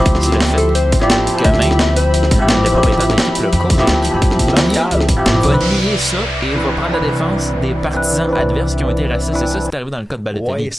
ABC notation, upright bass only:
X:1
M:4/4
L:1/16
Q:1/4=173
K:C
V:1 name="Upright bass" clef=bass
D,,8- D,,2 A,,,4 z2 | D,,8- D,,2 A,,,6- | A,,,4 z4 F,,4 D,,3 G,,- | G,,2 D,,4 z2 D,,2 A,,,2 A,,,2 C,,2 |
C,,16 | C,,16 | C,,16 |]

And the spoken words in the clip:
c'est le fait que même le propriétaire de l'équipe, le coach de l'équipe, Local. nie- va nier ça et va prendre la défense des partisans adverses qui ont été racistes. Et ça, c'est arrivé dans le cas de Balotelli.